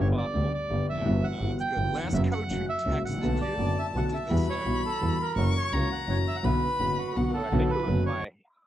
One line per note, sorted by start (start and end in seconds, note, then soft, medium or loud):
0.00 0.14 G1 medium
0.00 0.14 G2 medium
0.00 0.14 D3 medium
0.00 0.14 G3 medium
0.00 0.14 B3 medium
0.00 0.14 G4 medium
0.00 0.08 C#5 medium
0.18 0.52 D5 medium
0.34 0.49 D2 medium
0.34 0.50 D2 medium
0.34 0.49 D3 medium
0.34 0.49 G3 soft
0.34 0.50 B3 soft
0.34 0.50 G4 soft
0.54 0.87 D5 medium
0.71 0.86 G1 medium
0.71 0.86 G2 medium
0.71 0.86 D3 soft
0.71 0.86 G3 soft
0.71 0.86 B3 soft
0.71 0.86 G4 medium
0.88 1.05 F1 medium
0.88 1.26 E5 medium
0.92 0.97 E2 soft
0.98 1.02 F2 medium
1.02 1.21 G1 medium
1.02 1.06 F#2 medium
1.02 1.21 G2 medium
1.02 1.21 E3 medium
1.02 1.21 G3 medium
1.02 1.21 B3 medium
1.06 1.21 G1 medium
1.06 1.21 F#4 medium
1.24 1.57 F#5 loud
1.41 1.57 G1 medium
1.41 1.57 G2 medium
1.41 1.57 E3 soft
1.41 1.57 G3 soft
1.41 1.57 B3 soft
1.41 1.57 F#4 soft
1.60 1.97 G5 loud
1.77 1.92 G1 medium
1.77 1.93 G1 medium
1.77 1.93 G2 soft
1.77 1.92 E3 soft
1.77 1.92 G3 soft
1.77 1.92 B3 soft
1.77 1.93 F#4 soft
1.97 2.04 D#2 soft
1.97 2.13 F#5 medium
2.05 2.09 E2 medium
2.09 2.14 F2 medium
2.13 2.29 F#1 medium
2.13 2.29 F#2 medium
2.13 2.29 C#3 medium
2.13 2.29 F#3 medium
2.13 2.29 B3 medium
2.13 2.29 F#4 medium
2.13 2.22 E5 loud
2.32 2.66 F#5 loud
2.50 2.65 F#1 medium
2.50 2.66 F#2 medium
2.50 2.65 C#3 soft
2.50 2.65 F#3 soft
2.50 2.66 A#3 soft
2.50 2.66 F#4 soft
2.69 3.02 E5 medium
2.86 3.01 C#2 medium
2.86 3.01 C#2 soft
2.86 3.01 C#3 soft
2.86 3.01 F#3 soft
2.86 3.01 A#3 soft
2.86 3.02 F#4 soft
3.04 3.21 A1 soft
3.04 3.38 F#5 medium
3.09 3.13 G#1 soft
3.14 3.18 A1 medium
3.18 3.23 A#1 medium
3.18 3.37 B1 medium
3.23 3.38 B1 medium
3.23 3.38 B2 medium
3.23 3.38 D3 medium
3.23 3.38 A3 medium
3.23 3.38 B3 medium
3.23 3.38 F#4 medium
3.23 4.26 A5 medium
3.41 3.78 D5 medium
3.59 3.74 F#1 medium
3.59 3.74 F#1 soft
3.59 3.74 F#2 soft
3.59 3.74 D3 soft
3.59 3.74 A3 soft
3.59 3.74 B3 soft
3.59 3.74 F#4 soft
3.79 3.86 E5 medium
3.95 4.10 B1 medium
3.95 4.10 B1 soft
3.95 4.10 B2 soft
3.95 4.10 D3 soft
3.95 4.10 A3 soft
3.95 4.10 B3 soft
3.95 4.10 F#4 soft
3.95 4.05 F#5 medium
4.14 4.47 E5 medium
4.30 4.45 E2 medium
4.30 4.46 E2 medium
4.30 4.46 E3 medium
4.30 4.46 G3 medium
4.30 4.46 B3 medium
4.30 4.46 F#4 medium
4.30 5.33 B5 medium
4.50 4.82 C#5 medium
4.66 4.81 B1 medium
4.66 4.81 B2 medium
4.66 4.81 E3 soft
4.66 4.81 G3 soft
4.66 4.81 B3 soft
4.66 4.81 F#4 medium
4.85 5.18 A4 medium
5.01 5.17 E2 medium
5.01 5.17 E3 medium
5.01 5.16 G3 soft
5.01 5.17 B3 soft
5.01 5.17 F#4 soft
5.21 5.54 A#4 medium
5.37 5.52 F#1 medium
5.37 5.53 F#2 medium
5.37 5.52 E3 medium
5.37 5.52 F#3 medium
5.37 5.53 A#3 medium
5.37 5.53 C#4 medium
5.37 5.53 F#4 medium
5.37 5.74 C#6 loud
5.57 5.89 C#5 loud
5.73 5.88 C#2 medium
5.73 5.88 C#3 medium
5.73 5.88 E3 soft
5.73 5.88 A#3 soft
5.73 5.88 C#4 soft
5.73 5.89 F#4 medium
5.73 6.46 A#5 medium
5.92 6.10 F#5 loud
6.08 6.24 F#1 medium
6.08 6.23 F#2 medium
6.08 6.23 E3 soft
6.08 6.23 F#3 medium
6.08 6.23 A#3 soft
6.08 6.24 C#4 soft
6.08 6.24 F#4 medium
6.08 6.17 C#5 medium
6.28 6.36 E5 medium
6.36 6.40 F#5 medium
6.44 6.59 B1 medium
6.44 6.59 B2 medium
6.44 6.59 D3 medium
6.44 6.59 F#3 medium
6.44 6.59 B3 medium
6.44 6.59 F#4 medium
6.44 7.13 B4 medium
6.44 7.18 B5 medium
6.80 6.95 F#1 medium
6.80 6.95 F#2 medium
6.80 6.95 D3 soft
6.80 6.95 F#3 soft
6.80 6.95 B3 soft
6.80 6.95 F#4 medium
6.98 7.32 F#4 medium
7.16 7.32 B1 medium
7.16 7.32 B2 medium
7.16 7.31 D3 soft
7.16 7.32 F#3 soft
7.16 7.32 B3 soft
7.16 7.32 F#4 soft
7.16 7.53 F#5 medium
7.34 7.71 A4 medium
7.52 7.67 B1 medium
7.52 7.68 B1 loud
7.52 7.68 B2 medium
7.52 7.67 D3 medium
7.52 7.67 F#3 medium
7.52 7.68 B3 medium
7.52 7.68 F#4 medium
7.70 8.04 B4 loud
7.87 8.03 F#1 medium
7.87 8.04 F#1 medium
7.87 8.03 F#2 medium
7.87 8.03 D3 medium
7.87 8.03 F#3 soft
7.87 8.03 B3 medium
7.87 8.03 F#4 medium
8.06 8.25 C#5 loud